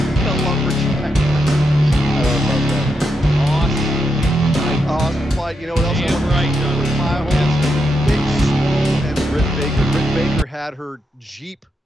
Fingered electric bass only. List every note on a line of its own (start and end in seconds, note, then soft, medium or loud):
0.00 0.13 C#1 medium
0.16 0.89 C#1 medium
0.92 1.14 C#1 medium
1.16 1.88 D1 medium
1.92 2.21 C#1 medium
2.24 2.81 C#1 medium
2.84 3.20 C#1 medium
3.23 3.59 D1 medium
3.62 4.19 C#1 loud
4.23 4.52 E1 loud
4.53 4.75 C#1 loud
4.76 4.97 C#1 medium
4.99 5.28 C#1 medium
5.77 5.91 A1 loud
5.91 6.27 C#1 medium
6.31 7.04 C#1 medium
7.07 7.28 C#1 medium
7.31 8.03 D1 loud
8.08 8.36 C#1 loud
8.39 8.96 C#1 medium
9.00 9.36 C#1 medium
9.39 9.74 D1 loud
9.77 10.34 C#1 loud
10.39 10.43 E1 loud